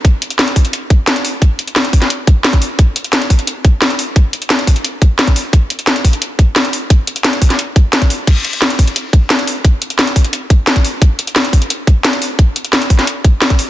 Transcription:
\new DrumStaff \with { instrumentName = "Drums" } \drummode { \time 4/4 \tempo 4 = 175 <hh bd>8 hh16 hh16 <hh sn>16 hh16 <hho bd>16 hh16 hh8 <hh bd>8 <hh sn>16 hh16 hho8 | <hh bd>8 hh16 hh16 <hh sn>16 hh16 <hho bd>16 <hh sn>16 hh8 <hh bd>8 <hh sn>16 <hh bd>16 hho8 | <hh bd>8 hh16 hh16 <hh sn>16 hh16 <hho bd>16 hh16 hh8 <hh bd>8 <hh sn>16 hh16 hho8 | <hh bd>8 hh16 hh16 <hh sn>16 hh16 <hho bd>16 hh16 hh8 <hh bd>8 <hh sn>16 <hh bd>16 hho8 |
<hh bd>8 hh16 hh16 <hh sn>16 hh16 <hho bd>16 hh16 hh8 <hh bd>8 <hh sn>16 hh16 hho8 | <hh bd>8 hh16 hh16 <hh sn>16 hh16 <hho bd>16 <hh sn>16 hh8 <hh bd>8 <hh sn>16 <hh bd>16 hho8 | <cymc hh bd>8 hh16 hh16 <hh sn>16 hh16 <hho bd>16 hh16 hh8 <hh bd>8 <hh sn>16 hh16 hho8 | <hh bd>8 hh16 hh16 <hh sn>16 hh16 <hho bd>16 hh16 hh8 <hh bd>8 <hh sn>16 <hh bd>16 hho8 |
<hh bd>8 hh16 hh16 <hh sn>16 hh16 <hho bd>16 hh16 hh8 <hh bd>8 <hh sn>16 hh16 hho8 | <hh bd>8 hh16 hh16 <hh sn>16 hh16 <hho bd>16 <hh sn>16 hh8 <hh bd>8 <hh sn>16 <hh bd>16 hho8 | }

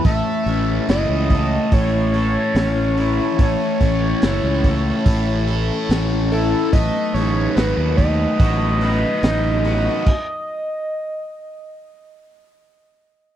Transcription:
<<
  \new Staff \with { instrumentName = "Analog synth lead" } { \time 4/4 \key a \lydian \tempo 4 = 72 e''4 dis''4 cis''2 | cis''2. r8 a'8 | dis''8 cis''8 b'8 dis''2~ dis''8~ | dis''2. r4 | }
  \new Staff \with { instrumentName = "Distorted electric guitar" } { \time 4/4 \key a \lydian a8 cis'8 e'8 a8 e'8 a'8 cis'8 e'8 | a8 cis'8 e'8 a8 e'8 a'8 cis'8 e'8 | a8 dis'8 fis'8 a8 fis'8 b'8 dis'8 fis'8 | r1 | }
  \new Staff \with { instrumentName = "Transistor combo organ" } { \time 4/4 \key a \lydian <e a cis' a'>1~ | <e a cis' a'>1 | <fis b dis' b'>1 | r1 | }
  \new Staff \with { instrumentName = "Fingered electric bass" } { \clef bass \time 4/4 \key a \lydian a,,16 r16 a,,8 fis,,16 cis,8. a,,4 a,,4 | a,,16 r16 a,,8 fis,,16 cis,8. a,,4 a,,4 | a,,16 r16 a,,8 gis,,16 dis,8. a,,4 a,,4 | r1 | }
  \new DrumStaff \with { instrumentName = "Drums" } \drummode { \time 4/4 <hho bd>8 hho8 <hho sn>8 <hho bd>8 <hho bd>8 hho8 <hho sn>8 hho8 | <hho bd>8 <hho bd>8 <hho sn>8 <hho bd>8 <hho bd>8 hho8 <hho sn>8 hho8 | <hho bd>8 hho8 <hho sn>8 <hho bd>8 <hho bd>8 hho8 <hho sn>8 hho8 | <cymc bd>4 r4 r4 r4 | }
>>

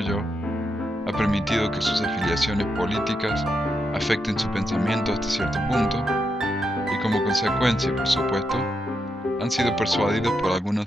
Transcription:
\new Staff \with { instrumentName = "Grand piano" } { \time 3/4 \key d \dorian \tempo 4 = 171 << { <a' e'' a''>2~ <a' e'' a''>8 r8 | <d'' a'' d'''>4 <e'' e'''>4 <f'' f'''>8 <g'' g'''>8 | <a'' e''' a'''>4. <f'' f'''>8 <e'' cis''' e'''>4 | <f'' f'''>8 <d'' a'' d'''>2~ <d'' a'' d'''>8~ |
<d'' a'' d'''>4. <e'' a'' e'''>4. | \key c \major <f'' f'''>8 <g'' g'''>8 <f'' d''' f'''>4 <g'' d''' g'''>4 | \tuplet 3/2 { <a'' a'''>4 <g'' g'''>8~ <g'' g'''>8 <b'' b'''>4 } <a'' a'''>8 <g'' g'''>8 | <e'' c''' e'''>4. <f'' f'''>8 <e'' c''' e'''>4 |
<c'' g'' c'''>4 r2 | <g' d'' g''>4 <a' f'' a''>4 <b' b''>8 <c'' c'''>8 | } \\ { e,4 <a c' e'>4 <a c' e'>4 | d,4 <a d' f'>4 <a d' f'>4 | cis,4 <a e' g'>4 <a e' g'>4 | d,4 <a d' f'>4 <a d' f'>4 |
a,4 <a d' f'>4 <a d' f'>4 | d,4 <g b g'>4 <g b g'>4 | g,4 <g b g'>4 <g b g'>4 | c,4 <g c' g'>4 <g c' g'>4 |
g,4 <g c' g'>4 <g c' g'>4 | f,4 <d c' f'>4 <d c' f'>4 | } >> }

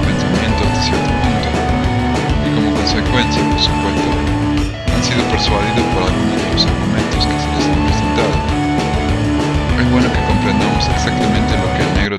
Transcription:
<<
  \new Staff \with { instrumentName = "Lead electric guitar" } { \time 4/4 \key b \dorian \tempo 4 = 199 d''4 b''8 a''8 a''4 gis''4 | fis''8 fis''2. e''8~ | e''8 e''8 fis''8 d''8 a''2~ | a''2. r8 e''8~ |
e''4 fis''8 gis''8 gis''2 | e''2 r4. fis''8~ | fis''8 fis''8 gis''8 a''8 a''2 | fis''2 r4. d''8~ |
d''4 b''8 a''8 a''4 gis''4 | fis''8 fis''2. e''8 | }
  \new Staff \with { instrumentName = "Distorted electric guitar" } { \clef bass \time 4/4 \key b \dorian <b, fis b>4 <b, fis b>8 <b, fis b>8 <b, fis b>4 <b, fis b>8 <b, fis b>8 | <b, fis b>4 <b, fis b>8 <b, fis b>8 <b, fis b>4 <b, fis b>8 <d a d'>8 | <d a d'>4 <d a d'>8 <d a d'>8 <d a d'>4 <d a d'>8 <d a d'>8 | <d a d'>4 <d a d'>8 <d a d'>8 <d a d'>4 r4 |
<e, b, e>4 <e, b, e>8 <e, b, e>8 <e, b, e>4 <e, b, e>8 <e, b, e>8 | <e, b, e>4 <e, b, e>8 <e, b, e>8 <e, b, e>4 <e, b, e>8 <d a d'>8 | <d a d'>4 <d a d'>8 <d a d'>8 <d a d'>4 <d a d'>8 <d a d'>8 | <d a d'>4 <d a d'>8 <d a d'>8 <d a d'>4 <d a d'>8 <d a d'>8 |
<b, fis b>4 <b, fis b>8 <b, fis b>8 <b, fis b>4 <b, fis b>8 <b, fis b>8 | <b, fis b>4 <b, fis b>8 <b, fis b>8 <b, fis b>4 <b, fis b>8 <d a d'>8 | }
  \new Staff \with { instrumentName = "Distorted electric guitar" } { \clef bass \time 4/4 \key b \dorian <b, fis b>4. <b, fis b>4. <b, fis b>4 | <b, fis b>4. <b, fis b>4. <b, fis b>8 <d a d'>8~ | <d a d'>4 <d a d'>4. <d a d'>4 <d a d'>8~ | <d a d'>4 <d a d'>4. <d a d'>8 r4 |
<e, b, e>4. <e, b, e>4. <e, b, e>4 | <e, b, e>4. <e, b, e>4. <e, b, e>8 <d a d'>8~ | <d a d'>4 <d a d'>4. <d a d'>4 <d a d'>8~ | <d a d'>4 <d a d'>4. <d a d'>4 r8 |
<b, fis b>4. <b, fis b>4. <b, fis b>4 | <b, fis b>4. <b, fis b>4. <b, fis b>8 <d a d'>8 | }
  \new Staff \with { instrumentName = "Overdriven electric guitar" } { \clef bass \time 4/4 \key b \dorian <b, fis b>4 <b, fis b>8 <b, fis b>8 <b, fis b>4 <b, fis b>8 <b, fis b>8 | <b, fis b>4 <b, fis b>8 <b, fis b>8 <b, fis b>4 <b, fis b>8 <d a d'>8 | <d a d'>4 <d a d'>8 <d a d'>8 <d a d'>4 <d a d'>8 <d a d'>8 | <d a d'>4 <d a d'>8 <d a d'>8 <d a d'>4 r4 |
<e, b, e>4 <e, b, e>8 <e, b, e>8 <e, b, e>4 <e, b, e>8 <e, b, e>8 | <e, b, e>4 <e, b, e>8 <e, b, e>8 <e, b, e>4 <e, b, e>8 <d a d'>8 | <d a d'>4 <d a d'>8 <d a d'>8 <d a d'>4 <d a d'>8 <d a d'>8 | <d a d'>4 <d a d'>8 <d a d'>8 <d a d'>4 <d a d'>8 <d a d'>8 |
<b, fis b>4 <b, fis b>8 <b, fis b>8 <b, fis b>4 <b, fis b>8 <b, fis b>8 | <b, fis b>4 <b, fis b>8 <b, fis b>8 <b, fis b>4 <b, fis b>8 <d a d'>8 | }
  \new Staff \with { instrumentName = "Picked electric bass" } { \clef bass \time 4/4 \key b \dorian d,8 d,8 d,8 d,8 a,,8 d,8 d8 d,8 | d,8 d,8 d,8 d,8 a,,8 d,8 d8 d,8 | d,8 d,8 d,8 d,8 a,,8 d,8 d8 d,8 | d,8 d,8 d,8 d,8 a,,8 d,8 r4 |
e,,8 e,,8 e,,8 e,,8 b,,8 e,,8 e,8 e,,8 | e,,8 e,,8 e,,8 e,,8 b,,8 e,,8 e,8 d,8 | d,8 d,8 d,8 d,8 a,,8 d,8 d8 d,8 | d,8 d,8 d,8 d,8 a,,8 d,8 d8 d,8 |
d,8 d,8 d,8 d,8 a,,8 d,8 d8 d,8 | d,8 d,8 d,8 d,8 a,,8 d,8 d8 d,8 | }
  \new DrumStaff \with { instrumentName = "Drums" } \drummode { \time 4/4 <cymc bd>8 cymc8 <cymc sn>8 <cymc bd>8 <cymc bd>8 cymc8 <cymc sn>8 <cymc bd>8 | <cymc bd>8 cymc8 <cymc sn>8 <cymc bd>8 <cymc bd>8 cymc8 <cymc sn>8 <cymc bd>8 | cymc8 cymc8 <cymc sn>8 <cymc bd>8 <cymc bd>8 cymc8 <cymc sn>8 <cymc bd>8 | <cymc bd>8 cymc8 <cymc sn>8 <cymc bd>8 <cymc bd>8 cymc8 <cymc bd>4 |
<cymc bd>8 cymc8 <cymc sn>8 <cymc bd>8 <cymc bd>8 cymc8 <cymc sn>8 <cymc bd>8 | <cymc bd>8 cymc8 <cymc sn>8 <cymc bd>8 <cymc bd>8 cymc8 <cymc sn>8 <cymc bd>8 | cymc8 cymc8 <cymc sn>8 <cymc bd>8 <cymc bd>8 cymc8 <cymc sn>8 <cymc bd>8 | <cymc bd>8 cymc8 <cymc sn>8 <cymc bd>8 <cymc bd>8 cymc8 <cymc sn>8 <cymc bd>8 |
<cymc bd>8 cymc8 <cymc sn>8 <cymc bd>8 <cymc bd>8 cymc8 <cymc sn>8 <cymc bd>8 | <cymc bd>8 cymc8 <cymc sn>8 <cymc bd>8 <cymc bd>8 cymc8 <cymc sn>8 <cymc bd>8 | }
>>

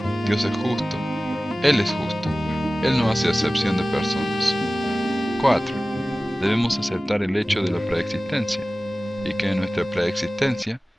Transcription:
<<
  \new Staff \with { instrumentName = "Violin" } { \time 3/4 \key aes \major \tempo 4 = 71 f'4 ees'4 f'8 ees'8 | ees'4 g'2~ | g'2 f'8 r8 | c''2. | }
  \new Staff \with { instrumentName = "Felt piano" } { \time 3/4 \key aes \major <aes, c''>16 aes16 ees'16 c''16 ees16 aes16 ees'16 c''8 aes16 ees'16 c''16 | ees,16 bes16 ees'16 bes'16 bes,16 bes16 ees'16 bes'8 bes16 ees'16 bes'16 | f,16 aes16 des'16 f'16 c16 aes16 des16 f'8 aes16 des'16 f'16 | <aes, c' ees' g' c''>2. | }
  \new Staff \with { instrumentName = "Cello" } { \time 3/4 \key aes \major bes4 c'4 f4 | g4. aes4. | bes4 c'4 r4 | aes2. | }
>>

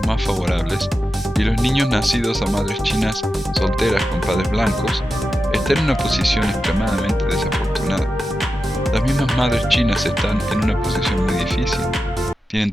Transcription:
<<
  \new Staff \with { instrumentName = "Soft synth lead" } { \time 4/4 \key g \minor \tempo 4 = 136 r1 | r1 | c''2 c''4. d''8~ | d''4 f''4 f''4 d''4 |
bes'2 bes'4. c''8~ | c''4 d''4 d''4 c''4 | a'2 a'4. a'8 | }
  \new Staff \with { instrumentName = "Supersaw synth" } { \time 4/4 \key g \minor g''16 g'16 g'16 r16 g'16 ees''16 g'16 d''16 g'16 g'16 g''16 g'16 g'16 g''16 g'16 g'16 | d''16 g'16 g'16 r16 g'16 bes'16 g'16 bes'16 g'16 g'16 g'16 g'16 g'16 g'16 g'16 g'16 | ees''16 g'16 g'16 r16 g'16 c''16 g'16 c''16 g'16 g'16 ees''16 g'16 g'16 ees''16 g'16 g'16 | g''16 c''16 c''16 r16 c''16 ees''16 c''16 ees''16 c''16 c''16 g''16 c''16 c''16 g''16 c''16 c''16 |
g''16 g'16 g'16 r16 g'16 ees''16 g'16 d''16 g'16 g'16 g''16 g'16 g'16 g''16 g'16 g'16 | bes''16 d''16 d''16 r16 d''16 g''16 d''16 f''16 d''16 d''16 d''16 d''16 d''16 d''16 d''16 d''16 | f''16 f'16 f'16 r16 f'16 d''16 f'16 d''16 f'16 f'16 f''16 f'16 f'16 f''16 f'16 f'16 | }
  \new Staff \with { instrumentName = "Analog synth pad" } { \time 4/4 \key g \minor << { r1 | r1 | g'1 | f'1 |
g'1~ | g'1 | f'1 | } \\ { r1 | r1 | <ees g c'>1~ | <ees g c'>1 |
<d g bes>1~ | <d g bes>1 | <c f a>1 | } >> }
  \new Staff \with { instrumentName = "Analog synth bass" } { \clef bass \time 4/4 \key g \minor r16 g,,16 g,,16 g,,16 r16 g,,16 g,,16 g,,16 r16 g,,16 g,,16 g,,16 r16 g,,16 g,,16 g,,16 | r16 g,,16 g,,16 g,,16 r16 g,,16 g,,16 g,,16 r16 g,,16 g,,16 g,,16 r16 g,16 g,,16 g,,16 | r16 c,16 c,16 c,16 r16 c,16 c,16 c,16 r16 c,16 c,16 c,16 r16 c,16 c,16 c,16 | r16 c,16 c,16 c,16 r16 c,16 c,16 c,16 r16 c,16 c,16 c,16 r16 c,16 c,16 c,16 |
r16 g,,16 g,,16 g,,16 r16 g,,16 g,,16 g,,16 r16 g,,16 g,,16 g,,16 r16 g,,16 g,,16 g,,16 | r16 g,,16 g,,16 g,,16 r16 g,,16 g,,16 g,,16 r16 g,,16 g,,16 g,,16 r16 g,16 g,,16 g,,16 | r16 f,,16 f,,16 f,,16 r16 f,,16 f,,16 f,,16 r16 f,,16 f,,16 f,,16 r16 f,,16 f,,16 f,,16 | }
  \new DrumStaff \with { instrumentName = "Drums" } \drummode { \time 4/4 <hh bd>8 hho16 hh16 <hh bd>16 hh16 hho16 hh16 <hh bd>8 hho16 hh16 <hh bd>8 hho16 hh16 | hh16 hh16 hho16 hh16 hh16 hh16 hho16 hh16 hh16 hh16 hho16 hh16 hh16 hh16 hho16 hh16 | <hh bd>8 hho16 <hh ss>16 <hc hh bd>16 hh16 <hho ss>16 hh16 <hh bd>8 <hho ss>16 hh16 <hc hh bd>8 hho16 hh16 | <hh bd>16 hh16 hho16 <hh ss>16 <hc hh bd>16 hh16 <hho bd>16 hh16 <hh bd>8 <hc hho ss>16 hh16 <hc hh bd>16 hh16 hho16 <hh ss>16 |
<hh bd>8 hho16 <hh ss>16 <hc hh bd>16 hh16 <hho ss>16 hh16 <hh bd>8 <hho ss>16 hh16 <hc hh bd>8 hho16 hh16 | <hh bd>16 hh16 hho16 <hh ss>16 <hc hh bd>16 hh16 <hho bd>16 hh16 <hh bd>8 <hc hho ss>16 hh16 <hc hh bd>16 hh16 hho16 <hh ss>16 | <hh bd>8 hho16 <hh ss>16 <hc hh bd>16 hh16 <hho ss>16 hh16 <hh bd>8 <hho ss>16 hh16 <hc hh bd>8 hho16 hh16 | }
>>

